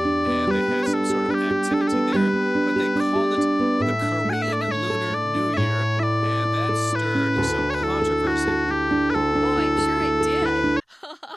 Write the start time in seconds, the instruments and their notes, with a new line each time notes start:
Already playing: nylon-string guitar E2 B3 G4, bagpipes D5
0.05 nylon-string guitar D4
0.27 nylon-string guitar B3
0.47 nylon-string guitar G3 G4, bagpipes B4
0.68 nylon-string guitar B3
0.83 bagpipes B4 C#5
0.87 nylon-string guitar D4
0.94 bagpipes A4
1.10 nylon-string guitar G4
1.28 nylon-string guitar D4, bagpipes B4
1.34 bagpipes G4
1.51 nylon-string guitar G4
1.71 nylon-string guitar D4, bagpipes A4
1.81 bagpipes G4
1.87 bagpipes A4
1.92 nylon-string guitar B3
2.13 nylon-string guitar G3 G4, bagpipes B4 C#5
2.33 nylon-string guitar B3
2.55 nylon-string guitar D4
2.76 nylon-string guitar G4
2.95 nylon-string guitar D4
3.00 bagpipes D5
3.15 nylon-string guitar G4
3.38 nylon-string guitar D4
3.59 nylon-string guitar B3
3.80 nylon-string guitar A2 A4, bagpipes E5
4.02 nylon-string guitar D4
4.24 nylon-string guitar A3
4.30 bagpipes F#5 G#5
4.42 bagpipes E5
4.48 nylon-string guitar A4
4.53 bagpipes D5
4.61 bagpipes E5
4.68 nylon-string guitar A3, bagpipes C#5
4.90 nylon-string guitar A4
5.11 nylon-string guitar A3, bagpipes D5
5.35 nylon-string guitar D4
5.54 nylon-string guitar A2 A4, bagpipes C#5 E5
6.00 nylon-string guitar E4, bagpipes D5 E5
6.23 nylon-string guitar A4
6.45 nylon-string guitar E4
6.69 nylon-string guitar A4
6.92 nylon-string guitar E4, bagpipes B4
7.15 nylon-string guitar C#4
7.37 nylon-string guitar D2 A4
7.58 nylon-string guitar D4
7.70 bagpipes C#5
7.75 bagpipes B4
7.81 nylon-string guitar E4, bagpipes A4
8.01 nylon-string guitar A4
8.24 nylon-string guitar E4, bagpipes F#4
8.47 nylon-string guitar A4
8.68 nylon-string guitar E4, bagpipes G4
8.91 nylon-string guitar D4
9.10 bagpipes B4
9.14 nylon-string guitar D2 A4, bagpipes A4
9.35 nylon-string guitar D4
9.57 nylon-string guitar E4
9.78 nylon-string guitar A4
10.01 nylon-string guitar E4
10.21 nylon-string guitar A4
10.42 nylon-string guitar E4, bagpipes B4
10.64 nylon-string guitar D4
10.77 bagpipes C#5